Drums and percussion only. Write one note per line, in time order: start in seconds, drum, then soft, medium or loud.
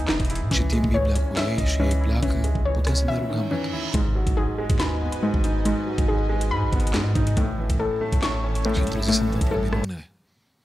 0.08 snare loud
0.08 clap medium
0.20 kick medium
0.20 closed hi-hat soft
0.25 closed hi-hat medium
0.30 closed hi-hat medium
0.35 closed hi-hat medium
0.51 kick loud
0.51 closed hi-hat medium
0.73 closed hi-hat medium
0.84 kick medium
1.15 closed hi-hat medium
1.37 snare loud
1.37 clap medium
1.37 closed hi-hat medium
1.58 kick loud
1.58 closed hi-hat medium
1.70 closed hi-hat medium
1.91 closed hi-hat medium
2.23 kick loud
2.23 closed hi-hat medium
2.44 closed hi-hat medium
2.55 kick medium
2.87 cross-stick loud
2.87 closed hi-hat medium
3.94 kick loud
3.94 closed hi-hat medium
4.27 kick medium
4.27 closed hi-hat medium
4.70 kick loud
4.70 closed hi-hat medium
4.80 snare loud
4.80 clap medium
4.80 closed hi-hat medium
5.12 closed hi-hat medium
5.34 kick medium
5.44 closed hi-hat medium
5.65 closed hi-hat medium
5.98 kick medium
5.98 closed hi-hat medium
6.41 closed hi-hat medium
6.73 kick loud
6.73 closed hi-hat soft
6.80 closed hi-hat medium
6.87 closed hi-hat medium
6.94 snare loud
6.94 clap medium
6.94 closed hi-hat medium
7.15 kick loud
7.15 closed hi-hat medium
7.27 closed hi-hat medium
7.37 kick loud
7.37 closed hi-hat medium
7.70 kick medium
7.70 closed hi-hat medium
8.12 kick loud
8.12 closed hi-hat medium
8.23 snare loud
8.23 clap medium
8.23 closed hi-hat medium
8.55 closed hi-hat medium
8.77 kick medium
8.87 closed hi-hat medium
9.08 closed hi-hat medium
9.41 kick medium
9.41 closed hi-hat medium
9.73 cross-stick loud